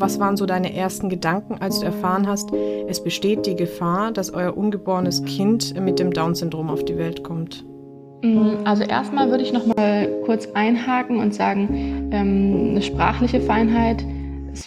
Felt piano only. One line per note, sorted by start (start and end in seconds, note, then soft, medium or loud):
0.00 1.65 C#3 medium
0.00 0.02 G#3 soft
0.00 0.83 G#3 soft
0.00 0.03 C#4 soft
0.00 0.83 C#4 soft
0.00 0.03 F4 soft
0.00 0.84 F4 soft
1.70 4.99 G#3 medium
2.52 3.33 D#4 soft
2.52 3.33 G#4 soft
2.52 3.34 C5 soft
3.36 4.17 D#4 soft
3.36 4.17 G#4 soft
3.36 4.17 C5 soft
5.03 8.32 C#3 medium
5.86 6.67 C#4 soft
5.86 6.67 F4 soft
5.86 6.67 G#4 medium
6.69 7.50 C#4 soft
6.69 7.50 F4 soft
6.69 7.51 G#4 soft
8.36 11.65 G#3 medium
9.19 10.00 D#4 soft
9.19 10.00 G#4 soft
9.19 10.00 C5 soft
10.01 10.83 D#4 soft
10.01 10.83 G#4 soft
10.01 10.83 C5 soft
11.69 14.61 C#3 medium
12.52 13.33 C#4 soft
12.52 13.33 F4 soft
12.52 13.33 G#4 soft
13.35 14.16 C#4 soft
13.35 14.17 F4 soft
13.35 14.17 G#4 soft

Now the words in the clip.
was waren so deine ersten Gedanken, als du erfahren hast, es besteht die Gefahr, dass euer ungeborenes Kind mit dem Down-Syndrom auf die Welt kommt? Mm, also erstmal würde ich noch mal kurz einhaken und sagen, ähm, eine sprachliche Feinheit. Es